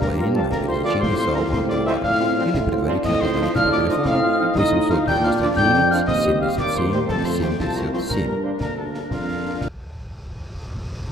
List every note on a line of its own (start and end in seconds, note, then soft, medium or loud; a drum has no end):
0.00 0.43 G2 medium
0.00 2.00 G4 medium
0.00 1.04 G4 loud
0.00 0.09 A#4 loud
0.00 0.98 F5 medium
0.00 0.07 A#5 medium
0.00 concert bass drum medium
0.00 snare medium
0.17 0.24 A#3 medium
0.17 0.24 D4 medium
0.17 0.24 F4 medium
0.17 0.26 A#4 loud
0.17 0.25 A#5 medium
0.34 0.40 F3 medium
0.34 0.40 A#3 medium
0.34 0.40 D4 medium
0.34 0.41 F4 medium
0.34 0.43 A4 medium
0.34 0.50 A5 medium
0.51 0.94 D2 medium
0.51 0.59 A#4 loud
0.51 0.58 A#5 loud
0.51 concert bass drum medium
0.51 snare medium
0.67 0.74 A#3 medium
0.67 0.74 D4 medium
0.67 0.74 F4 medium
0.67 0.75 C5 loud
0.67 0.84 C6 medium
0.84 0.91 F3 medium
0.84 0.91 A#3 medium
0.84 0.91 D4 medium
0.84 0.91 F4 medium
0.84 1.02 D5 loud
0.84 1.00 D6 medium
0.84 snare medium
1.00 1.44 A2 medium
1.00 1.35 F4 medium
1.00 1.17 C5 loud
1.00 2.88 F5 medium
1.00 1.17 C6 loud
1.00 concert bass drum medium
1.00 snare medium
1.18 1.25 C4 medium
1.18 1.25 F4 medium
1.18 1.34 C5 loud
1.18 1.34 C6 loud
1.35 1.42 F3 medium
1.35 1.41 C4 medium
1.35 1.42 C4 medium
1.35 1.41 F4 medium
1.35 1.43 A#4 loud
1.35 1.41 A#5 medium
1.52 1.95 A2 medium
1.52 2.00 C4 medium
1.52 1.60 C5 loud
1.52 1.58 C6 loud
1.52 concert bass drum medium
1.52 snare medium
1.69 1.76 C4 medium
1.69 1.76 F4 medium
1.69 1.85 D5 loud
1.69 1.75 D6 loud
1.69 snare medium
1.86 1.92 F3 loud
1.86 1.92 C4 medium
1.86 1.92 F4 medium
1.86 1.94 E5 loud
1.86 1.92 E6 loud
1.86 snare medium
2.03 2.46 A2 medium
2.03 2.11 D4 medium
2.03 2.88 F4 medium
2.03 2.50 F5 loud
2.03 2.51 F6 loud
2.03 concert bass drum medium
2.03 snare medium
2.20 2.26 C4 medium
2.20 2.39 C4 medium
2.20 2.26 F4 medium
2.37 2.43 F3 medium
2.37 2.43 C4 medium
2.37 2.44 C4 medium
2.37 2.52 D4 medium
2.37 2.43 F4 medium
2.53 2.96 A2 medium
2.53 2.61 E4 loud
2.53 concert bass drum medium
2.53 snare medium
2.70 2.77 C4 medium
2.70 2.86 F4 medium
2.70 2.77 F4 medium
2.86 2.93 F3 medium
2.86 2.93 C4 medium
2.86 2.94 C4 medium
2.86 3.06 D4 loud
2.86 2.94 F4 medium
3.04 3.47 A2 medium
3.04 3.55 C4 medium
3.04 5.03 F4 medium
3.04 3.20 D#5 loud
3.04 5.07 D#5 loud
3.04 3.22 D#6 loud
3.04 concert bass drum medium
3.04 snare medium
3.04 crash medium
3.21 3.27 C4 medium
3.21 3.27 D#4 medium
3.21 3.27 F4 medium
3.21 3.53 C5 loud
3.21 3.54 C6 loud
3.37 3.44 F3 medium
3.37 3.44 C4 medium
3.37 3.44 D#4 medium
3.37 3.43 F4 medium
3.55 3.97 A2 medium
3.55 4.08 D4 loud
3.55 3.63 F5 loud
3.55 3.71 F6 loud
3.55 concert bass drum medium
3.55 snare medium
3.71 3.77 C4 medium
3.71 3.77 D#4 medium
3.71 3.77 F4 medium
3.71 3.79 D5 loud
3.71 3.78 D6 loud
3.71 snare medium
3.87 3.94 F3 medium
3.87 3.95 C4 medium
3.87 3.94 D#4 medium
3.87 3.95 D#4 medium
3.87 3.95 F4 medium
3.87 3.96 D#5 loud
3.87 4.05 D#6 medium
3.87 snare medium
4.05 4.48 A2 medium
4.05 4.56 C4 medium
4.05 4.37 F5 loud
4.05 4.37 F6 loud
4.05 concert bass drum medium
4.05 snare medium
4.22 4.29 C4 medium
4.22 4.28 D#4 medium
4.22 4.29 F4 medium
4.39 4.45 F3 medium
4.39 4.46 C4 medium
4.39 4.45 D#4 medium
4.39 4.46 D#4 medium
4.39 4.46 F4 medium
4.39 4.55 F5 loud
4.39 4.46 F6 medium
4.55 4.99 A2 medium
4.55 5.03 D#4 loud
4.55 4.92 D#5 loud
4.55 4.87 D#6 loud
4.55 concert bass drum medium
4.55 snare medium
4.73 4.79 C4 medium
4.73 4.79 D#4 medium
4.73 4.79 F4 medium
4.90 4.96 F3 medium
4.90 4.96 C4 medium
4.90 4.96 D#4 medium
4.90 4.96 F4 medium
4.90 5.07 F5 loud
4.90 4.96 F6 medium
4.90 snare medium
5.07 5.49 A#2 medium
5.07 6.09 D4 loud
5.07 6.04 F4 medium
5.07 6.04 D5 medium
5.07 5.23 G5 loud
5.07 5.23 G6 loud
5.07 concert bass drum medium
5.07 snare medium
5.23 5.29 A#3 medium
5.23 5.29 D4 medium
5.23 5.29 F4 medium
5.23 5.32 F5 loud
5.23 5.30 F6 loud
5.40 5.47 F3 medium
5.40 5.46 A#3 medium
5.40 5.47 D4 medium
5.40 5.46 F4 medium
5.40 5.49 D5 loud
5.40 5.46 D6 medium
5.56 6.00 F2 medium
5.56 5.92 G5 loud
5.56 5.88 G6 loud
5.56 concert bass drum medium
5.56 snare medium
5.74 5.80 A#3 medium
5.74 5.80 D4 medium
5.74 5.80 F4 medium
5.74 snare medium
5.91 5.98 F3 medium
5.91 5.97 A#3 medium
5.91 5.97 D4 medium
5.91 5.98 D4 medium
5.91 5.97 F4 medium
5.91 6.06 F5 medium
5.91 5.97 F6 medium
5.91 snare medium
6.06 6.47 D#2 medium
6.06 6.58 C4 medium
6.06 7.09 G4 medium
6.06 8.10 C5 medium
6.06 6.42 D#5 loud
6.06 6.39 D#6 loud
6.06 concert bass drum medium
6.06 snare medium
6.24 6.31 G3 medium
6.24 6.31 C4 medium
6.24 6.31 G4 medium
6.40 6.47 G3 medium
6.40 6.48 G3 medium
6.40 6.48 C4 medium
6.40 6.47 G4 medium
6.40 6.59 F5 loud
6.40 6.48 F6 medium
6.58 7.01 D#2 medium
6.58 7.05 A#3 medium
6.58 6.77 D5 loud
6.58 6.79 D6 loud
6.58 concert bass drum medium
6.58 snare medium
6.75 6.81 G3 medium
6.75 6.81 C4 medium
6.75 6.81 G4 medium
6.75 6.91 C5 loud
6.75 6.93 C6 medium
6.92 6.98 G3 medium
6.92 6.98 C4 medium
6.92 6.99 C4 medium
6.92 6.98 G4 medium
6.92 6.99 C5 medium
6.92 6.99 C6 medium
6.92 snare medium
7.08 7.51 F2 medium
7.08 7.56 A3 medium
7.08 8.06 F4 medium
7.08 7.16 A4 loud
7.08 7.27 A5 medium
7.08 concert bass drum medium
7.08 snare medium
7.08 crash soft
7.25 7.32 A3 medium
7.25 7.32 C4 medium
7.25 7.32 F4 medium
7.25 7.33 C5 medium
7.25 7.44 C6 medium
7.42 7.48 F3 medium
7.42 7.49 A3 medium
7.42 7.48 C4 medium
7.42 7.49 C4 medium
7.42 7.49 F4 medium
7.42 7.50 G4 medium
7.42 7.59 G5 medium
7.59 8.02 C2 medium
7.59 7.90 F4 medium
7.59 7.79 A4 medium
7.59 7.78 A5 medium
7.59 concert bass drum medium
7.59 snare medium
7.76 7.83 A3 medium
7.76 7.83 C4 medium
7.76 7.83 F4 medium
7.76 7.93 A#4 medium
7.76 7.93 A#5 medium
7.76 snare medium
7.93 7.99 F3 medium
7.93 7.99 A3 medium
7.93 7.99 C4 medium
7.93 8.00 C4 medium
7.93 7.99 F4 medium
7.93 8.01 C5 medium
7.93 8.00 C6 medium
7.93 snare medium
8.10 8.52 G2 medium
8.10 9.68 D4 medium
8.10 8.62 D4 medium
8.10 8.17 A#4 medium
8.10 9.68 A#4 medium
8.10 8.26 A#5 medium
8.10 concert bass drum medium
8.10 snare medium
8.26 8.34 G3 medium
8.26 8.33 A#3 medium
8.26 8.34 D4 medium
8.26 8.42 A#4 medium
8.26 8.35 A#5 medium
8.43 8.50 G3 medium
8.43 8.50 A#3 medium
8.43 8.50 D4 medium
8.43 8.50 C5 medium
8.43 8.50 C6 medium
8.59 9.03 D2 medium
8.59 9.12 A#3 medium
8.59 8.75 A#4 medium
8.59 8.77 A#5 medium
8.59 concert bass drum medium
8.59 snare medium
8.75 8.84 G3 medium
8.75 8.84 A#3 soft
8.75 8.84 D4 medium
8.75 8.83 A4 medium
8.75 8.84 A5 medium
8.93 9.01 G3 soft
8.93 9.00 A#3 medium
8.93 9.00 D4 medium
8.93 9.01 D4 medium
8.93 9.01 A#4 medium
8.93 9.00 A#5 medium
8.93 snare medium
9.10 9.53 F2 medium
9.10 9.68 D4 medium
9.10 9.68 F4 medium
9.10 9.68 F5 medium
9.10 concert bass drum medium
9.10 snare medium
9.28 9.34 A#3 medium
9.28 9.34 D4 medium
9.44 9.50 A#3 medium
9.44 9.51 A#3 soft
9.44 9.51 D4 medium
9.61 9.68 F2 medium
9.61 concert bass drum medium
9.61 snare medium